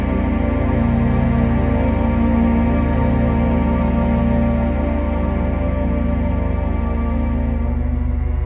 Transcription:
Already playing: synth drone G1 D2, cello section G2 C3 F3 A#3 D4
7.63 cello section B2

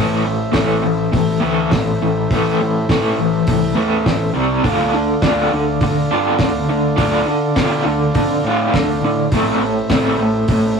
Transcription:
Already playing: picked electric bass A1, overdriven electric guitar A2 E3 A3, transistor combo organ A4 C5
0.00 transistor combo organ E5
0.25 overdriven electric guitar A2 E3
0.52 picked electric bass A1, overdriven electric guitar A2 E3 A3, kick, snare, open hi-hat
0.83 picked electric bass A1, overdriven electric guitar A2 E3
1.12 picked electric bass A1, overdriven electric guitar A2 E3, kick, open hi-hat
1.40 picked electric bass D2, overdriven electric guitar A2 E3 A3
1.71 picked electric bass A1, overdriven electric guitar A2 E3, kick, snare, open hi-hat
2.02 picked electric bass A1, overdriven electric guitar A2 E3
2.30 picked electric bass A1, overdriven electric guitar A2 E3 A3, kick, open hi-hat
2.60 picked electric bass A2, overdriven electric guitar A2 E3
2.89 overdriven electric guitar A2 E3 A3, picked electric bass A2, kick, snare, open hi-hat
3.17 picked electric bass A1, overdriven electric guitar A2 E3
3.47 picked electric bass C2, overdriven electric guitar A2 E3, kick, open hi-hat
3.75 picked electric bass E2, overdriven electric guitar A2 E3 A3
4.06 picked electric bass A1, overdriven electric guitar A2 E3, kick, snare, open hi-hat
4.34 picked electric bass C2, overdriven electric guitar C3 G3 C4
4.62 picked electric bass D2, overdriven electric guitar D3 D4 F4, transistor combo organ A4 D5 F5, kick, open hi-hat
4.94 overdriven electric guitar D3 D4
5.22 picked electric bass D2, overdriven electric guitar D3 D4 F4, kick, snare, open hi-hat
5.52 picked electric bass D2, overdriven electric guitar D3 D4
5.81 picked electric bass D2, overdriven electric guitar D3 D4, kick, open hi-hat
6.11 picked electric bass G2, overdriven electric guitar D3 D4 F4
6.39 picked electric bass D2, overdriven electric guitar D3 D4, kick, snare, open hi-hat
6.69 picked electric bass D2, overdriven electric guitar D3 D4
6.97 picked electric bass D2, overdriven electric guitar D3 D4 F4, kick, open hi-hat
7.25 picked electric bass D3, overdriven electric guitar D3 D4
7.56 overdriven electric guitar D3 D4 F4, picked electric bass D3, kick, snare, open hi-hat
7.85 picked electric bass D2, overdriven electric guitar D3 D4
8.14 picked electric bass F2, overdriven electric guitar D3 D4, kick, open hi-hat
8.44 picked electric bass A2, overdriven electric guitar D3 D4 F4
8.73 picked electric bass D2, overdriven electric guitar D3 D4, kick, snare, open hi-hat
9.01 picked electric bass A2, overdriven electric guitar D3 D4
9.31 picked electric bass A1, overdriven electric guitar A2 A3, transistor combo organ A4 C5, kick, open hi-hat
9.36 overdriven electric guitar C4, transistor combo organ E5
9.63 overdriven electric guitar A2 A3
9.90 picked electric bass A1, overdriven electric guitar A2 A3 C4, kick, snare, open hi-hat
10.17 picked electric bass A1, overdriven electric guitar A2 A3
10.48 picked electric bass A1, overdriven electric guitar A2, kick, open hi-hat
10.52 overdriven electric guitar A3

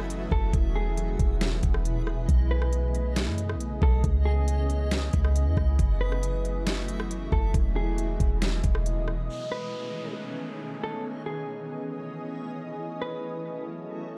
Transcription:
Already playing: 808-style bass F#1, ambient pad C#3 E3 F#3 A3 E4, synth texture A3 F#4 E5
0.10 closed hi-hat
0.31 808-style bass F#1, clean electric guitar A4, kick
0.53 808-style bass E1, ambient pad B2 B3 E4 G#4, synth texture G#3 E4 D#5, kick, closed hi-hat
0.76 clean electric guitar G#4
0.97 closed hi-hat
1.19 808-style bass E1, kick, closed hi-hat
1.41 snare, closed hi-hat
1.63 808-style bass E1, kick, closed hi-hat
1.74 cross-stick
1.85 closed hi-hat
1.96 808-style bass D#1
2.07 cross-stick
2.12 808-style bass E1
2.29 808-style bass B1, ambient pad C#3 A3 B3 D#5, synth texture A3 G#4 C#5, kick, closed hi-hat
2.51 clean electric guitar B4
2.62 cross-stick
2.73 closed hi-hat
2.95 closed hi-hat
3.16 snare, closed hi-hat
3.27 808-style bass F#2
3.38 closed hi-hat
3.49 cross-stick
3.55 808-style bass B1
3.60 closed hi-hat
3.82 808-style bass B1, clean electric guitar A4, kick
4.04 808-style bass C#2, ambient pad E3, synth texture B3 E4, kick, closed hi-hat
4.25 clean electric guitar G#4
4.48 closed hi-hat
4.70 closed hi-hat
4.91 snare, closed hi-hat
5.13 808-style bass C#2, kick, closed hi-hat
5.25 cross-stick
5.36 closed hi-hat
5.46 808-style bass E2
5.57 808-style bass C#2, kick, cross-stick
5.79 808-style bass F#1, ambient pad F#3 A3 E4, synth texture A3 F#4 E5, kick, closed hi-hat
6.01 clean electric guitar B4
6.12 cross-stick
6.23 closed hi-hat
6.45 closed hi-hat
6.67 snare, closed hi-hat
6.88 closed hi-hat
7.00 cross-stick
7.11 closed hi-hat
7.32 808-style bass F#1, clean electric guitar A4, kick
7.54 808-style bass E1, ambient pad B2 G#3 D#5, synth texture G#3 E4 D#5, kick, closed hi-hat
7.76 clean electric guitar G#4
7.98 closed hi-hat
8.20 808-style bass E1, kick, closed hi-hat
8.42 snare, closed hi-hat
8.64 808-style bass E1, kick, closed hi-hat
8.75 cross-stick
8.86 closed hi-hat
8.97 808-style bass D#1
9.08 cross-stick
9.13 808-style bass E1
9.29 ambient pad D#3 A3 B3 C#4 G#4, synth texture A3 D#4 G#4 B4 C#5, downlifter
9.52 clean electric guitar B4
10.84 clean electric guitar A4
11.05 ambient pad E3 G#4 D#5, synth texture B3 E4 D#5
11.26 clean electric guitar G#4
12.80 ambient pad F#3 A3 E4 A4, synth texture A3 F#4 E5
13.02 clean electric guitar B4

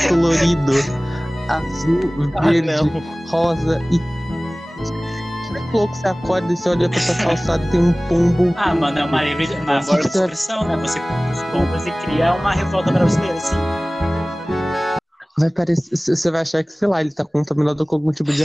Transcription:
Already playing: upright bass C#2, grand piano C#2 C#3 F#3 A3 F#4, bandoneon F#5, violin A5
0.13 bandoneon E5
0.36 upright bass F#1, grand piano F#2 C#3 F#3 A3 F#4
0.67 upright bass G#1, grand piano G#1
0.73 grand piano A1, upright bass A1
0.79 upright bass A#1, grand piano A#1
0.83 upright bass B1, grand piano B1 B2 D#3 F#3 B3 F#4, bandoneon D#5, violin B5
1.11 bandoneon B4
1.20 bandoneon D#5
1.24 bandoneon C#5
1.36 bandoneon D#5
1.57 upright bass F#1, grand piano F#1 F#2 D#3 F#3 B3
1.61 grand piano F#4, bandoneon B4
1.73 bandoneon A4
2.32 upright bass B1, grand piano B1 B2 D#3 F#3 B3 F#4, bandoneon B4
2.47 bandoneon G#4
2.72 bandoneon A4
2.80 upright bass E2, grand piano E2 E3 G#3 B3, bandoneon B4, violin G#5
2.84 grand piano G#4
3.08 bandoneon G#5
3.54 upright bass B1, grand piano B1 B2 E3 G#3 B3 G#4
3.80 violin B5
4.28 upright bass E2, grand piano E2 E3 G#3 B3 G#4, bandoneon E5
4.43 bandoneon C#5
4.66 bandoneon D#5
4.76 grand piano A1 A2 E3 A3 C4 A4, upright bass A1, bandoneon E5, violin C6
5.02 bandoneon A5
5.49 grand piano E1 E2 E3 A3 C4 A4, upright bass E1
5.77 violin A5
6.23 grand piano A1 A2 E3 A3 C4 A4, upright bass A1, bandoneon C5
6.36 bandoneon A4
6.61 bandoneon A4
6.70 upright bass B1, grand piano B1 B2 D#3 A3 B3, bandoneon B4, violin G#5
6.74 grand piano F#4
6.97 bandoneon F#5
7.42 grand piano F#1 F#2 D#3 A3 B3, upright bass F#1, bandoneon E5
7.47 grand piano F#4
7.58 bandoneon D#5
7.70 bandoneon B4
7.94 bandoneon C#5
8.17 grand piano B1 B2 D#3 A3 B3 F#4, upright bass B1, bandoneon B4, violin F#5
8.43 bandoneon D#5
8.55 bandoneon E5
8.60 violin G5
8.65 upright bass E2, grand piano E2 E3 G#3 B3, violin G#5
8.69 grand piano G#4
9.15 violin B5
9.39 upright bass B1, grand piano B1 B2 E3 G#3 B3 G#4
10.13 bandoneon B4
10.27 bandoneon G#4
10.50 bandoneon A4
10.61 upright bass E2, grand piano E2 E3 G#3 B3 G#4, bandoneon G#3 B3 E4 G#4 B4, violin G#5
10.87 bandoneon B4 F#5
11.10 upright bass B1, grand piano B1 B2 E3 G#3 B3 G#4, bandoneon G#3 B3 E4
11.36 bandoneon G#4 B4 E5
11.58 upright bass E2, grand piano E2 E3 G#3 B3 G#4, bandoneon G#3 B3 E4
11.85 bandoneon G#4 B4 D#5
12.06 grand piano B1 B2 E3 G#3 B3 G#4, upright bass B1, bandoneon G#3 B3 E4
12.33 grand piano C#2, bandoneon D#5
12.38 upright bass C#2
12.43 upright bass D2, grand piano D2
12.49 upright bass D#2, grand piano D#2
12.55 upright bass E2, grand piano E2 E3 G#3 C#4 G#4, bandoneon G#3 C#4 E4 G#4 C#5, violin G#5
12.84 bandoneon A4 B4
12.93 bandoneon B4
13.03 grand piano E2 E3 G#3 C#4 G#4, upright bass E2, bandoneon G#3 C#4 E4 C#5
13.29 bandoneon A4
13.42 bandoneon C#4 E4 G#4
13.51 upright bass E2, grand piano E2 E3 G#3 C#4 G#4, bandoneon G#3 C#4 E4
14.00 upright bass E2, grand piano E2 E3 G#3 C#4 G#4, bandoneon G#3 C#4 E4 C#5
14.14 bandoneon A4
14.38 bandoneon B4
14.47 upright bass F#1, grand piano F#2 C#3 F#3 A3 F#4, bandoneon A3 C#4 F#4 A4 C#5, violin A5
14.73 bandoneon C#5 G#5
14.96 bandoneon A3

